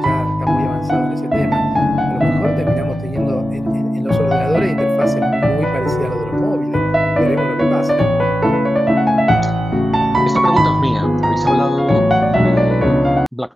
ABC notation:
X:1
M:3/4
L:1/16
Q:1/4=137
K:A
V:1 name="Grand piano"
b4 g4 f2 z2 | e2 a2 g2 f2 e2 d2 | d4 c6 z2 | c2 f2 e2 c2 d2 f e |
d2 B2 A6 z2 | B2 e2 d c B2 c3 d | c2 B2 A B c d e f g e | [K:F#m] f6 a2 b2 c' a |
_c'6 ^a2 _a3 =f | c2 f d e c d B c2 ^e f |]
V:2 name="Grand piano"
G,,,4 [D,B,E]4 [D,B,E]4 | [=G,,,C,A,E]4 [F,,,D,A,D]4 [^G,,,D,B,E]4 | A,,,4 [C,A,E]4 [C,A,E]4 | A,,,4 [C,A,E]4 [C,A,E]4 |
A,,,4 [D,DF]4 [D,DF]4 | G,,,4 [D,B,E]4 [D,B,E]4 | A,,,4 [C,A,E]4 [C,A,E]4 | [K:F#m] A,,,4 [C,A,F]4 [C,A,F]4 |
_A,,,4 [=F,_C_A]4 [F,CA]4 | [A,,,F,A,F]4 [B,,,F,G,D]4 [C,,^E,B,D]4 |]